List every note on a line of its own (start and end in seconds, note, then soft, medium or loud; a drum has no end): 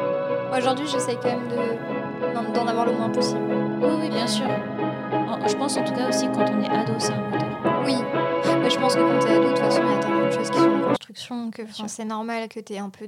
0.00 1.24 B1 medium
0.00 1.08 D3 medium
0.00 1.08 F#3 medium
0.00 1.21 B3 medium
0.00 1.21 B4 medium
0.00 1.21 C#5 medium
0.00 1.25 C#5 medium
0.00 1.25 F#5 medium
0.00 0.90 C#6 soft
0.00 0.25 D#6 soft
0.00 0.89 E6 soft
0.13 taiko medium
0.29 0.37 B1 soft
0.29 0.37 B2 soft
0.29 0.39 D4 soft
0.29 0.37 B4 soft
0.29 0.38 C#5 soft
0.46 taiko medium
0.61 0.70 B1 medium
0.61 0.70 B2 medium
0.61 0.71 D4 soft
0.61 0.70 B4 soft
0.61 0.69 C#5 soft
0.92 1.02 B1 medium
0.92 1.01 B2 medium
0.92 1.01 D4 soft
0.92 1.00 B4 medium
0.92 1.02 C#5 soft
1.23 4.46 C#2 medium
1.23 1.33 C#2 medium
1.23 1.33 C#3 medium
1.23 4.43 C#3 medium
1.23 4.43 G#3 medium
1.23 4.28 B3 medium
1.23 1.33 C#4 medium
1.23 4.28 E4 medium
1.23 1.32 B4 medium
1.23 4.43 B4 medium
1.23 1.33 E5 medium
1.23 4.47 E5 medium
1.23 4.47 G#5 medium
1.23 taiko loud
1.40 taiko mid soft
1.56 1.65 C#2 medium
1.56 1.65 C#3 medium
1.56 1.65 C#4 soft
1.56 1.64 B4 medium
1.56 1.65 E5 soft
1.72 taiko medium
1.88 1.97 C#2 medium
1.88 1.96 C#3 medium
1.88 1.98 C#4 soft
1.88 1.96 B4 soft
1.88 1.99 E5 soft
2.05 taiko medium
2.21 2.29 C#2 medium
2.21 2.29 C#3 medium
2.21 2.30 C#4 medium
2.21 2.29 B4 medium
2.21 2.30 E5 medium
2.53 2.61 C#2 medium
2.53 2.62 C#3 medium
2.53 2.61 C#4 medium
2.53 2.62 B4 soft
2.53 2.63 E5 medium
2.84 2.94 C#2 medium
2.84 2.95 C#3 medium
2.84 2.94 C#4 medium
2.84 2.92 B4 soft
2.84 2.96 E5 medium
3.02 taiko mid soft
3.16 3.27 C#2 medium
3.16 3.27 C#3 medium
3.16 3.26 C#4 medium
3.16 3.24 B4 soft
3.16 3.28 E5 medium
3.34 taiko medium
3.50 3.59 C#2 medium
3.50 3.59 C#3 medium
3.50 3.58 C#4 soft
3.50 3.59 B4 medium
3.50 3.59 E5 soft
3.66 taiko medium
3.81 3.90 C#2 medium
3.81 3.92 C#3 medium
3.81 3.90 C#4 medium
3.81 3.89 B4 medium
3.81 3.92 E5 medium
4.13 4.23 C#2 medium
4.13 4.24 C#3 medium
4.13 4.23 C#4 medium
4.13 4.21 B4 medium
4.13 4.24 E5 medium
4.45 7.64 C2 medium
4.45 4.56 C2 medium
4.45 4.55 C3 medium
4.45 7.48 C3 medium
4.45 7.48 G#3 medium
4.45 7.61 C4 medium
4.45 7.60 D#4 medium
4.45 4.55 D#4 medium
4.45 4.53 G#4 medium
4.45 7.66 G#4 medium
4.45 7.66 D#5 medium
4.45 4.57 D#5 medium
4.45 7.62 G#5 medium
4.45 taiko medium
4.63 taiko mid soft
4.79 4.87 C2 medium
4.79 4.87 C3 medium
4.79 4.88 D#4 medium
4.79 4.87 G#4 medium
4.79 4.89 D#5 medium
4.94 taiko medium
5.11 5.20 C2 medium
5.11 5.19 C3 medium
5.11 5.20 D#4 medium
5.11 5.19 G#4 medium
5.11 5.21 D#5 medium
5.26 taiko medium
5.42 5.51 C2 medium
5.42 5.51 C3 medium
5.42 5.50 D#4 medium
5.42 5.50 G#4 medium
5.42 5.53 D#5 medium
5.74 5.83 C2 medium
5.74 5.82 C3 medium
5.74 5.83 D#4 medium
5.74 5.84 G#4 medium
5.74 5.84 D#5 medium
6.06 6.14 C2 medium
6.06 6.15 C3 medium
6.06 6.14 D#4 medium
6.06 6.15 G#4 medium
6.06 6.15 D#5 medium
6.22 taiko mid soft
6.38 6.46 C2 medium
6.38 6.46 C3 medium
6.38 6.46 D#4 medium
6.38 6.47 G#4 medium
6.38 6.48 D#5 medium
6.54 taiko medium
6.69 6.77 C2 medium
6.69 6.78 C3 medium
6.69 6.79 D#4 medium
6.69 6.77 G#4 medium
6.69 6.77 D#5 medium
6.85 taiko mid medium
7.01 7.09 C2 medium
7.01 7.10 C3 medium
7.01 7.10 D#4 medium
7.01 7.09 G#4 medium
7.01 7.09 D#5 medium
7.01 taiko mid loud
7.16 taiko low-mid medium
7.32 7.41 C2 medium
7.32 7.41 C3 medium
7.32 7.41 D#4 medium
7.32 7.40 G#4 medium
7.32 7.41 D#5 medium
7.32 taiko mid medium
7.48 taiko low medium
7.63 7.71 C#2 medium
7.63 10.87 C#2 loud
7.63 7.70 C#3 medium
7.63 7.88 C#3 medium
7.63 7.88 G#3 medium
7.63 7.88 B3 medium
7.63 7.87 E4 medium
7.63 7.80 E4 medium
7.63 10.82 B4 medium
7.63 10.86 B4 medium
7.63 10.82 C#5 medium
7.63 10.86 E5 medium
7.63 10.82 G#5 medium
7.63 taiko loud
7.80 7.86 C#3 medium
7.80 7.87 C#4 medium
7.80 taiko mid soft
8.13 8.19 C#3 medium
8.13 8.28 E4 medium
8.13 taiko medium
8.44 8.51 C#3 loud
8.44 8.61 E4 medium
8.44 taiko medium
8.61 8.68 C#2 medium
8.61 8.67 C#3 medium
8.61 8.68 C#4 medium
8.76 8.83 C#3 medium
8.76 8.84 B3 medium
8.92 9.00 C#2 medium
8.92 8.99 C#3 loud
8.92 9.09 E4 loud
9.09 9.15 C#3 medium
9.09 9.16 C#4 medium
9.25 9.32 C#2 medium
9.25 9.32 C#3 medium
9.25 9.41 E4 medium
9.40 9.47 C#3 medium
9.40 9.49 C#4 medium
9.40 taiko mid soft
9.59 9.81 C#3 medium
9.59 9.81 G#3 medium
9.59 9.81 B3 medium
9.59 9.81 E4 medium
9.72 9.79 C#3 medium
9.72 9.89 E4 loud
9.72 taiko medium
9.89 9.97 C#2 medium
9.89 9.96 C#3 medium
9.89 9.96 C#4 medium
10.05 10.11 C#3 loud
10.05 10.22 E4 medium
10.05 taiko medium
10.22 10.29 C#2 medium
10.22 10.28 C#3 medium
10.22 10.30 C#4 medium
10.54 10.62 C#2 medium
10.54 10.60 C#3 medium
10.54 10.70 E4 medium
10.70 10.77 C#3 medium
10.70 10.78 C#4 medium
10.86 10.93 B1 medium
10.86 10.96 B1 loud
10.86 10.93 B2 loud
10.86 10.96 D3 medium
10.86 10.96 F#3 medium
10.86 10.96 B3 medium
10.86 10.96 C#4 medium
10.86 10.96 D4 medium
10.86 10.96 B4 medium
10.86 10.96 C#5 medium
10.86 10.96 F#5 medium
10.86 taiko loud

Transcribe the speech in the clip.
Aujourd'hui, j'essaie quand même de d'en avoir le moins possible. Oui, oui, bien sûr. En- je pense en tout cas aussi quand on est ado, c'est un moteur. Oui. Bah, je pense que quand tu es ado, de toute façon, il y a tellement de choses qui sont en construction que enfin, c'est normal que tu aies un peu